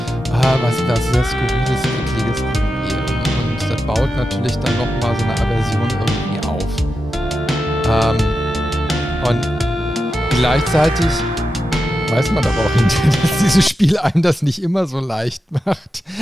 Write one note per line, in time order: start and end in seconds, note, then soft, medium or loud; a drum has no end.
0.00 1.11 D#3 medium
0.00 1.10 F3 medium
0.00 1.11 A#3 medium
0.00 0.16 F4 loud
0.08 0.22 A#1 medium
0.08 closed hi-hat medium
0.25 0.39 A#1 medium
0.25 closed hi-hat medium
0.43 0.57 A#1 loud
0.43 1.09 A4 loud
0.43 snare loud
0.43 closed hi-hat medium
0.61 0.74 A#2 medium
0.78 0.92 F2 medium
0.78 closed hi-hat medium
0.96 1.10 A#1 medium
0.96 closed hi-hat medium
1.13 1.27 C2 medium
1.13 3.93 D#3 medium
1.13 6.74 G3 medium
1.13 3.93 C4 medium
1.13 1.80 G4 loud
1.13 kick loud
1.13 closed hi-hat medium
1.31 1.45 C2 medium
1.49 1.63 G1 medium
1.49 closed hi-hat medium
1.66 1.80 C2 medium
1.66 closed hi-hat medium
1.84 1.98 C2 loud
1.84 2.51 G4 medium
1.84 snare loud
1.84 closed hi-hat medium
2.02 2.16 C2 medium
2.19 2.33 C2 medium
2.19 closed hi-hat medium
2.37 2.51 C2 medium
2.37 closed hi-hat medium
2.55 2.69 G1 loud
2.55 3.57 D#4 loud
2.55 kick loud
2.55 closed hi-hat medium
2.72 2.86 C2 medium
2.90 3.04 C2 medium
2.90 closed hi-hat medium
3.08 3.22 C2 medium
3.08 closed hi-hat medium
3.25 3.39 C2 medium
3.25 snare loud
3.25 closed hi-hat medium
3.43 3.57 G1 medium
3.60 3.75 G1 medium
3.60 3.77 D#4 medium
3.60 closed hi-hat medium
3.78 3.92 C2 medium
3.78 closed hi-hat medium
3.95 4.10 G1 loud
3.95 9.56 D3 medium
3.95 6.75 A#3 medium
3.95 4.37 D4 medium
3.95 kick loud
3.95 closed hi-hat medium
4.13 4.27 G1 medium
4.31 4.45 G2 medium
4.31 closed hi-hat medium
4.49 4.63 G1 medium
4.49 closed hi-hat medium
4.66 4.80 G1 loud
4.66 5.03 F4 medium
4.66 snare loud
4.66 closed hi-hat medium
4.84 4.98 G1 medium
5.02 5.16 G1 medium
5.02 6.43 G4 medium
5.02 closed hi-hat medium
5.19 5.33 G1 medium
5.19 closed hi-hat medium
5.37 5.51 G2 loud
5.37 kick loud
5.37 closed hi-hat medium
5.54 5.68 G1 medium
5.72 5.86 G1 medium
5.72 closed hi-hat medium
5.90 6.04 G1 medium
5.90 closed hi-hat medium
6.08 6.22 G1 loud
6.08 snare loud
6.08 closed hi-hat medium
6.25 6.39 G2 medium
6.43 6.57 D2 medium
6.43 closed hi-hat medium
6.60 6.75 G1 medium
6.60 closed hi-hat medium
6.78 6.92 D2 loud
6.78 12.39 F3 medium
6.78 9.58 A3 medium
6.78 kick loud
6.78 closed hi-hat medium
6.96 7.10 D2 medium
7.13 7.27 D1 medium
7.13 7.50 F4 medium
7.13 closed hi-hat medium
7.31 7.45 D2 medium
7.31 closed hi-hat medium
7.48 7.63 D2 loud
7.48 8.18 A4 loud
7.48 snare loud
7.48 closed hi-hat medium
7.67 7.80 D2 medium
7.84 7.98 D2 medium
7.84 closed hi-hat medium
8.02 8.16 D2 medium
8.02 closed hi-hat medium
8.19 8.33 D1 loud
8.19 8.91 A4 loud
8.19 kick loud
8.19 closed hi-hat medium
8.37 8.51 D2 medium
8.55 8.69 D2 medium
8.55 closed hi-hat medium
8.72 8.86 D2 medium
8.72 closed hi-hat medium
8.90 9.04 D2 loud
8.90 9.59 F4 loud
8.90 snare loud
8.90 closed hi-hat medium
9.08 9.22 D1 medium
9.25 9.39 A1 medium
9.25 closed hi-hat medium
9.43 9.57 D2 medium
9.43 closed hi-hat medium
9.60 9.75 A#1 loud
9.60 13.68 D#3 medium
9.60 12.40 A#3 medium
9.60 10.15 F4 loud
9.60 kick loud
9.60 closed hi-hat medium
9.60 noise sweep medium
9.78 9.92 A#1 medium
9.96 10.10 A#2 medium
9.96 closed hi-hat medium
10.13 10.27 A#1 medium
10.13 10.68 A4 loud
10.13 closed hi-hat medium
10.31 10.45 A#1 loud
10.31 snare loud
10.31 closed hi-hat medium
10.49 10.63 A#1 medium
10.66 10.80 A#1 medium
10.66 11.01 G4 medium
10.66 closed hi-hat medium
10.84 10.98 A#1 medium
10.84 closed hi-hat medium
11.02 11.16 A#2 loud
11.02 11.42 F4 loud
11.02 kick loud
11.02 closed hi-hat medium
11.19 11.33 A#1 medium
11.19 snare soft
11.37 11.51 A#1 medium
11.37 closed hi-hat medium
11.55 11.69 A#1 medium
11.55 closed hi-hat medium
11.72 11.86 F1 loud
11.72 12.44 A4 loud
11.72 snare loud
11.72 closed hi-hat medium
11.90 12.04 A#1 medium
12.08 12.22 A#2 medium
12.08 closed hi-hat medium
12.25 12.39 A#1 medium
12.25 closed hi-hat medium
12.43 12.57 C2 medium
12.43 13.68 G3 medium
12.43 12.57 C4 medium
12.43 13.68 C4 medium
12.43 13.13 G4 loud
12.43 kick loud
12.43 closed hi-hat medium
12.43 crash medium
12.61 12.75 C2 medium
12.61 12.74 D#4 medium
12.78 12.92 G1 medium
12.78 12.87 G4 loud
12.78 closed hi-hat medium
12.96 13.10 C2 medium
12.96 13.10 C5 medium
12.96 closed hi-hat medium
13.13 13.28 C2 medium
13.13 13.27 C4 medium
13.13 13.68 G4 medium
13.13 snare loud
13.13 closed hi-hat medium
13.31 13.45 C2 medium
13.31 13.48 D#4 medium
13.49 13.63 C2 medium
13.49 13.63 C4 medium
13.49 closed hi-hat medium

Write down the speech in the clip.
ah, was, was sehr Skurriles, Ekliges irgendwie. Und, und das baut natürlich dann nochmal so eine Aversion irgendwie auf. Ähm, und gleichzeitig weiß man aber auch hinterher, dass dieses Spiel einem das nicht immer so leicht macht.